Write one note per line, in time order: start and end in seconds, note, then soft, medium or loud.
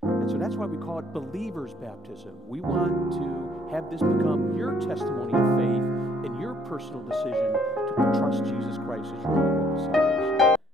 0.03 2.68 G#2 soft
0.03 2.69 F3 soft
0.03 2.70 A#3 soft
0.08 2.71 C4 soft
2.63 3.98 D#2 soft
2.68 4.00 C#3 soft
2.68 4.00 F#3 soft
2.75 4.01 F4 soft
4.01 5.33 G#2 soft
4.01 5.33 D#3 soft
4.01 5.33 F#3 soft
4.01 5.34 A#3 soft
4.01 5.33 C4 soft
4.01 5.33 F4 soft
4.68 5.19 F#4 soft
5.00 5.46 G#4 soft
5.33 7.98 C3 soft
5.33 7.97 C#3 soft
5.33 7.97 G#3 soft
5.33 7.98 F4 medium
7.11 7.44 D#5 soft
7.32 7.73 C#5 soft
7.54 7.88 C5 soft
7.77 8.10 G#4 soft
7.97 9.29 A#2 medium
7.97 9.30 G#3 soft
7.97 9.30 C4 soft
7.97 9.30 C#4 medium
9.24 10.55 D#2 soft
9.29 10.55 D#3 soft
9.29 10.55 G3 soft
9.36 10.55 C#4 medium
9.94 10.37 D#4 soft
9.94 10.36 D#5 medium
10.18 10.52 G4 soft
10.39 10.55 A#4 soft
10.39 10.55 C5 medium
10.39 10.55 D#5 medium
10.39 10.55 G5 medium